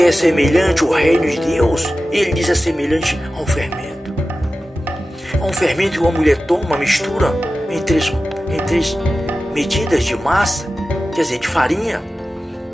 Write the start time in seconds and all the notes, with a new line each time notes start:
Already playing: G3
0.08 cowbell, djembe slap, high conga
0.20 E3
0.33 high conga
0.42 D3, cowbell, djembe tone, djembe bass, low conga
0.56 bombo rim, djembe slap
0.66 E3, bombo low, djembe slap
0.79 cowbell, djembe slap, djembe tone
0.89 D3, high conga
1.03 djembe slap, djembe bass, low conga
1.14 bombo rim, cowbell, djembe tone
1.26 high conga
1.36 E3, djembe slap
1.50 djembe slap, djembe tone
1.61 bombo rim, bombo low, cowbell, high conga, low conga, djembe bass
1.84 D3, bombo rim, djembe tone
1.97 cowbell, djembe slap
2.09 bombo rim
2.20 bombo rim, high conga
2.32 cowbell, djembe tone, djembe bass, low conga
2.44 bombo rim, djembe slap
2.55 bombo low, high conga
2.67 cowbell, djembe tone, high conga
2.79 bombo rim
2.90 bombo rim, djembe slap, djembe bass, low conga
3.01 bombo rim, cowbell, djembe slap, djembe tone, high conga
3.13 djembe slap, high conga
3.25 djembe slap, high conga
3.37 djembe slap, djembe tone
3.47 bombo low, cowbell, low conga, djembe bass
3.71 bombo rim, djembe tone
3.83 cowbell, djembe slap, high conga
4.06 high conga
4.17 cowbell, djembe tone, low conga, djembe bass
4.30 bombo rim, djembe slap
4.41 bombo low, djembe slap
4.53 cowbell, djembe slap
4.64 high conga
4.76 djembe slap, low conga, djembe bass
4.87 bombo rim, cowbell, djembe tone
4.99 djembe slap, high conga
5.11 djembe slap
5.23 djembe tone
5.34 bombo low, cowbell, low conga, djembe bass
5.57 bombo rim, djembe tone
5.69 cowbell, djembe slap, high conga
5.92 high conga
6.04 cowbell, low conga, djembe bass
6.15 bombo rim
6.27 bombo low, djembe slap
6.39 cowbell, djembe slap, djembe tone
6.51 high conga
6.63 djembe slap, low conga, djembe bass
6.73 bombo rim, cowbell, djembe tone
6.86 djembe slap, high conga
6.98 G3, djembe slap
7.09 djembe slap, djembe tone
7.20 B3, bombo low, cowbell, low conga, djembe bass
7.43 A3, bombo rim, djembe tone
7.55 cowbell, djembe slap, high conga
7.68 G3
7.78 high conga
7.89 G3, cowbell, djembe tone, djembe bass, low conga
8.01 bombo rim, djembe slap
8.13 bombo low
8.23 cowbell, djembe slap, djembe tone
8.37 high conga
8.47 djembe slap, djembe bass, low conga
8.58 bombo rim, cowbell, djembe tone
8.70 djembe slap, high conga
8.81 djembe slap
8.93 djembe slap, djembe tone
9.05 bombo low, cowbell, djembe slap, djembe bass, low conga
9.17 high conga
9.28 bombo rim, djembe slap, djembe tone
9.40 bombo rim, cowbell
9.52 bombo rim, high conga
9.63 high conga
9.75 cowbell, djembe slap, djembe tone, djembe bass, low conga
9.86 bombo rim, djembe slap
9.98 bombo low, djembe slap
10.09 cowbell, djembe slap, djembe tone
10.21 bombo rim, high conga
10.32 djembe slap, djembe bass, low conga
10.43 bombo rim, cowbell, djembe tone, low conga
10.55 djembe slap, low conga
10.67 bombo rim, high conga
10.78 djembe slap, djembe tone, high conga
10.89 G3, bombo low, cowbell, djembe bass, low conga